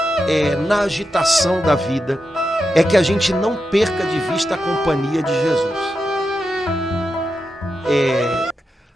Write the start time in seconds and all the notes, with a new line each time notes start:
Already playing: E2 B2 E3 E5
0.18 C#5, tabla tin, tabla ge
0.43 B4, tabla na, tabla ge
0.50 E3
1.03 E2
1.14 E5, tabla na
1.39 C#5, tabla tin, tabla ge
1.58 B2
1.64 B4, tabla na, tabla ge
2.13 E3
2.35 E5, tabla na
2.60 C#5, tabla tin, tabla ge
2.67 E3
2.84 B2 B4, tabla na, tabla ge
3.08 tabla ge
3.32 tabla na
3.39 E3
3.57 tabla na
3.81 F#4, tabla tin, tabla ge
3.91 E3
4.04 tabla na
4.16 tabla ke
4.29 E4, tabla na
4.45 E2
4.52 G4, tabla te
4.76 tabla na
4.97 B2, tabla te
5.24 B4, tabla na
5.48 E3, tabla na
5.71 G4, tabla tin
5.95 G4, tabla na
6.05 E3
6.20 tabla te
6.43 F#4, tabla te
6.57 E2
6.67 E4, tabla na, tabla ge
6.91 tabla ge
7.09 B2
7.14 tabla na
7.38 tabla na
7.61 E3, tabla tin, tabla ge
7.85 B4, tabla na
8.08 C#5, tabla na
8.15 E3
8.20 E5
8.33 tabla ke
8.45 tabla te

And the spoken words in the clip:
é, na agitação da vida, é que a gente não perca de vista a companhia de Jesus. Né? É,